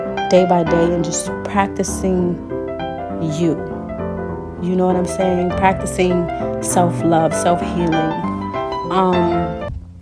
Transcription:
X:1
M:4/4
L:1/16
Q:"Swing" 1/4=198
K:C
V:1 name="Grand piano"
[Gce] g3 f2 e2 [D^FB]2 c2 [FAc]2 d2 | [DGB]12- [DGB]2 z2 | [EGc]2 e2 [ceg]2 [Bdf]4 e2 [GBd]2 [FGB]2- | [FGB]2 e2 [GBd]2 [FGB]8- [FGB]2 |
[EGc]2 e2 [ceg]2 f2 d2 e2 d2 c2 | e2 f2 [Gce]2 [EGc]6 e2 d2 | [ABe]2 [Bdf]4 a2 [Bdg]2 a2 c'2 b2 | [egc']2 b6 [efa]2 [Acf]4 d2 |]
V:2 name="Grand piano" clef=bass
[C,,C,]4 [E,G,C]4 [D,,,D,,]4 [D,^F,A,]4 | [G,,,G,,]4 [D,G,]4 [D,,,D,,]4 [_A,,,_A,,]4 | C,4 [E,G,]4 [G,,B,]4 [D,G,B,]4 | [D,,F,]4 [F,,A,]4 [E,,G,]4 [F,,A,]4 |
E,,4 [E,G,C]4 [F,,A,]4 [C,A,C]4 | [C,E]4 [A,,C]4 [B,,D]4 [A,,C]4 | [G,,,G,,]4 [D,,,D,,]4 [D,A,B,]4 [G,,,G,,]4 | [C,E]4 [E,G,C]4 [F,,A,]4 [E,A,C]4 |]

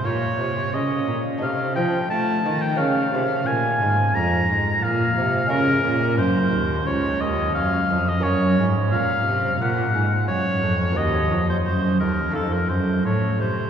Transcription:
X:1
M:4/4
L:1/16
Q:1/4=88
K:Bbdor
V:1 name="Oboe"
d4 e3 z f2 g2 =a3 g | f4 a4 b4 f4 | [K:Gblyd] B4 c4 d2 e2 f3 e | d3 z f4 g4 d4 |
e3 c c2 B2 =A B c2 d2 c2 |]
V:2 name="Lute"
[B,F]8 [=A,E]8 | [B,DF]16 | [K:Gblyd] [A,DF]16 | [B,DG]16 |
[B,CG]8 [=A,EF]8 |]
V:3 name="Lute" clef=bass
B,,2 C,2 D,2 B,,2 C,2 F,2 =A,2 E,2 | D,2 C,2 B,,2 A,,2 F,,2 A,,2 B,,2 C,2 | [K:Gblyd] D,2 B,,2 G,,2 E,,2 z2 E,,2 G,,2 F,,2 | G,,2 A,,2 B,,2 C,2 B,,2 A,,2 G,,2 F,,2 |
E,,2 F,,2 G,,2 E,,2 F,,2 G,,2 =A,,2 C,2 |]
V:4 name="Cello" clef=bass
B,,2 C,2 D,2 B,,2 C,2 F,2 =A,2 E,2 | D,2 C,2 B,,2 A,,2 F,,2 A,,2 B,,2 C,2 | [K:Gblyd] D,2 B,,2 G,,2 E,,2 D,,2 E,,2 G,,2 F,,2 | G,,2 A,,2 B,,2 C,2 B,,2 A,,2 G,,2 F,,2 |
E,,2 F,,2 G,,2 E,,2 F,,2 G,,2 =A,,2 C,2 |]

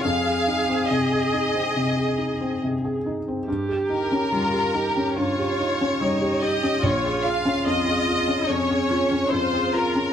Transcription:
X:1
M:4/4
L:1/16
Q:1/4=71
K:Bbdor
V:1 name="Violin section"
f4 e8 z4 | z2 B6 d6 e2 | d2 f2 e4 d4 c2 B2 |]
V:2 name="Viola"
A12- A2 z2 | G4 F2 G2 F4 E2 G2 | F8 D4 F4 |]
V:3 name="Felt piano"
[F,,C] A E C C, A E C C, A E C C, A E C | G,, G E D G, G E D G,, G E D G, G E D | B,,, A F D F,, A F D F,, A F D F,, A F D |]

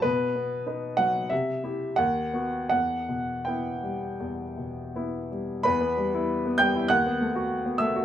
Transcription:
X:1
M:4/4
L:1/16
Q:1/4=94
K:Em
V:1 name="Upright piano"
B6 f2 e4 f4 | f4 g8- g2 z2 | [Bb]6 [gg']2 [ff']6 [ee']2 |]
V:2 name="Upright piano"
B,,2 B,2 [^DB]2 F,2 C,2 [EG]2 ^D,,2 [B,F]2 | E,,2 B,,2 [B,E]2 G,2 E,,2 B,,2 [B,E]2 G,2 | E,, B, G, E2 B, G, E ^D,, B, A, F2 B, A, F |]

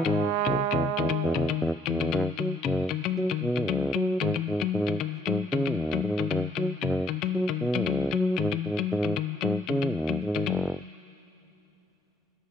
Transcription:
X:1
M:4/4
L:1/16
Q:"Swing 16ths" 1/4=115
K:G#phr
V:1 name="Trombone" clef=bass
G,12 z4 | z16 | z16 | z16 |
z16 | z16 |]
V:2 name="Clean electric guitar" clef=bass
D,2 z C,2 C,2 D, D,2 C, D,2 z E, D, | D,2 D,2 C,2 D, F,2 D,2 D, F,2 F,2 | D, E,2 F,2 E, D,2 F,2 D, E,2 F,2 D, | D,2 D,2 C,2 D, F,2 D,2 F, F,2 F,2 |
D, E,2 F,2 E, D,2 F,2 D, E,2 F,2 D, | F,2 z12 z2 |]
V:3 name="Tuba" clef=bass
G,,2 z B,,, z E,, z E,, z E,, E,, z E,, E,, E,,2 | F,, z F, z F,,2 z2 F, z B,,2 C,,2 F,2 | G,, z G,, z G,,2 z2 G,, z C,2 D,,2 G,,2 | F,, z F, z F,,2 z2 F, z B,,2 C,,2 F,2 |
G,, z G,, z G,,2 z2 G,, z C,2 D,,2 G,,2 | F,,,2 z12 z2 |]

